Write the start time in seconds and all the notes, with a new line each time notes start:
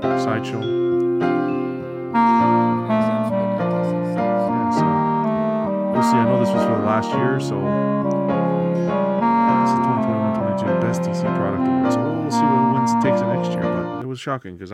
Already playing: F3 F4
0.02 C3 C4 F4 G4 E5
0.11 F5
0.34 D#4
0.50 F4
0.62 C4 F4
0.92 F4
1.20 F3 C4 D4 F4 G4 F5
1.48 C4 G4
1.80 C4
2.10 A#3 D#4
2.26 F4
2.39 A#2 F3 D4 F4 D5
2.70 D4
2.89 A3
2.99 A#3
3.29 G3 D4
3.58 F3 A#3 D4 F4 A#4 D5
3.88 D4
4.16 G3 A#3 D4 F4 F5
4.47 A#3 D4
4.76 D#3 G3 D#4 G4 D#5
5.05 D#4
5.24 A3
5.35 A#3
5.64 G3 D#4
5.92 A#3 D#4 G4 D#5
6.23 G3 D#4
6.53 A#3 D#4 F4 D#5
6.61 G4
6.77 C4
6.83 A#3 D#4
7.11 C#3 G#3 C#4 F4 G#4 C#5
7.42 F4
7.60 G#3
7.72 C#4
8.01 G3 F4
8.28 F3 G#3 C#4 F4 G#4 C#5
8.59 D#4
8.75 F4
8.87 G#3 C#4 F4 C#5
8.92 G3
9.18 A#3 F4
9.47 C3 G3 C4 F4 G4 C5
9.77 F4
9.97 A3
10.07 C4
10.36 F4
10.41 G3
10.65 C3 F3 G3 C4 F4 G4 C5
10.96 F4
11.24 C3 G3 C4 F4 C5
11.54 C4 F4
11.83 A#2 A#3 D4 F4 A#4 D5
12.13 D4
12.31 A#3
12.44 A#3
12.74 A#3 D4
13.03 G3 A#3 D4 F4 A#4 D5
13.33 F3 D4
13.62 A#3 D4 F4 D5
13.93 D4